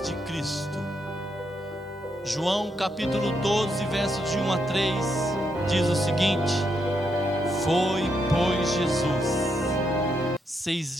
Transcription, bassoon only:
X:1
M:3/4
L:1/16
Q:1/4=72
K:Cm
V:1 name="Bassoon" clef=bass
G,4 G,4 F,2 E,2 | C B, G, A, B,2 A,2 G, B, A, G, | F,2 A,2 G,8 | D4 C A, B,2 A,3 z |]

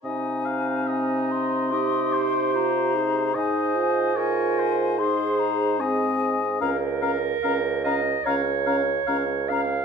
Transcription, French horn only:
X:1
M:4/4
L:1/8
Q:1/4=73
K:Ab
V:1 name="French horn"
C4 E2 F E | E F F2 E2 C2 | D D D D D D D D |]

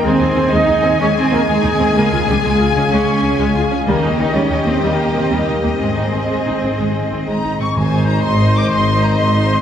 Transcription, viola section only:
X:1
M:12/8
L:1/8
Q:3/8=125
K:Ab
V:1 name="Viola section"
A, E C A, E C A, z C A, E C | A, F D A, F D A, z D A, F D | G, E B, G, E B, G, z B, G, E B, | A, E C A, E C A, z C A, E C |
z [Ec]3 [Ec]3 [Ec]3 [Ec]2 |]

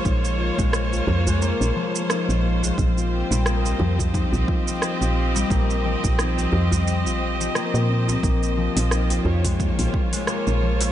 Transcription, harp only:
X:1
M:4/4
L:1/16
Q:"Swing 16ths" 1/4=88
K:Bbdor
V:1 name="Harp"
E z F A, z F2 A, B, z F,2 E z F A, | z F2 G, B, z F,2 E z F G, z F2 G, | B, z F,2 E z F G, z F z F, B, z C z | B, z F,2 E z F A, z F2 A, B, z F,2 |]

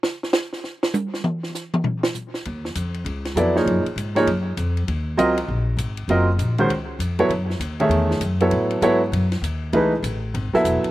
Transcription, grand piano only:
X:1
M:4/4
L:1/8
Q:"Swing" 1/4=198
K:Gblyd
V:1 name="Grand piano"
z8 | z8 | z6 [G,_C_F=A=d] [=F,B,E_A_d]- | [F,B,EAd] z2 [F,B,EAd] z4 |
z2 [G,CFBe] z4 z | [G,CFBe] z2 [E,A,DGc] z3 [G,_C_F=Ad] | z3 [E,=A,_Ad_f]3 z [G,_C_F=Ad]- | [G,_C_F=Ad]2 [G,CFAd] z4 z |
[_F,=A,E_A_c] z4 [G,_C_F=A_f]3 |]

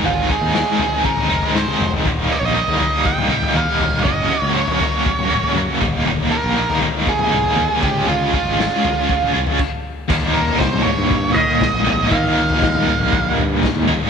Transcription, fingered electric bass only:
X:1
M:4/4
L:1/16
Q:1/4=119
K:Ebmix
V:1 name="Fingered electric bass" clef=bass
A,,,2 z E,,2 z4 z F,,, z A,, z F,,,2 | E,,,2 z B,,,2 z4 z C,, z E,, z E,,,2 | _G,,,2 z D,,2 z4 z E,,, z _G,, z E,,,2 | E,,,2 z B,,,2 z4 z C,, z E,, z D,,2 |
D,,2 z A,,,2 z4 z C,, z4 z | E,,4 C,,2 z G,,3 E,3 B,,,3 | E,4 E,,2 z B,,,3 G,,3 E,,2 z |]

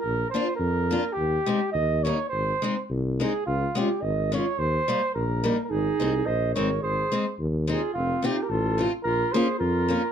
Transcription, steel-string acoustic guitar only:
X:1
M:2/4
L:1/8
Q:"Swing" 1/4=107
K:Ab
V:1 name="Steel-string acoustic guitar"
z [B,=DF] z [B,DF] | z [A,CE] z [G,B,E] | z [A,CE] z [A,CE] | z [A,DF] z [A,DF] |
z [G,B,E] z [G,B,E] | z [A,CE] z [A,CE] | z [A,CE] z [A,CE] | z [=A,CF] z [A,CF] |
z [B,DF] z [B,DF] |]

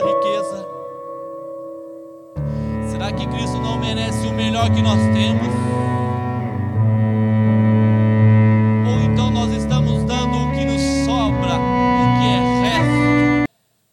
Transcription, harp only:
X:1
M:3/4
L:1/8
Q:1/4=81
K:D
V:1 name="Harp" clef=bass
[Ec]4- [Ec] z | D,,2 [F,A,D]4 | G,,2 [G,A,B,]4 | A,,2 [G,A,D]2 A,,2 |
D,,2 [D,F,A,]4 | [B,,,B,,] F, B,, F, B,,2 |]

